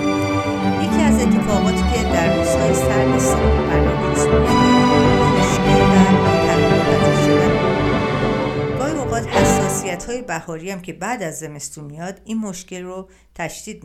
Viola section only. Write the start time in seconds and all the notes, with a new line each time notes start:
Already playing: D4
0.14 D3
0.30 G3
0.45 D3
0.60 D3
0.75 G3
0.90 D3
1.05 A3
1.20 F#3
1.35 D3
1.50 A3
1.65 F#3
1.80 D3
1.95 A3
2.09 C3
2.24 G3
2.39 E3
2.54 C3
2.68 G3 C4
2.83 E3
2.97 C3
3.12 G3
3.27 D3 D4
3.42 A3
3.56 F#3
3.71 D3
3.86 A3
4.01 F#3
4.16 D3
4.30 A3
4.45 D3
4.60 G3
4.75 D3
4.90 D3
5.05 G3
5.20 D3
5.35 D3
5.50 G3
5.65 D3
5.80 G3
5.95 D3
6.09 D3
6.24 G3
6.40 D3
6.54 D3
6.69 G3
6.85 D3 D4
7.00 A3
7.15 F#3
7.31 D3
7.46 A3
7.61 F#3
7.77 D3
7.92 A3
8.07 D3
8.24 A3
8.39 F#3
8.55 D3
8.71 A3
8.86 F#3
9.03 D3
9.19 A3
9.34 D3 B3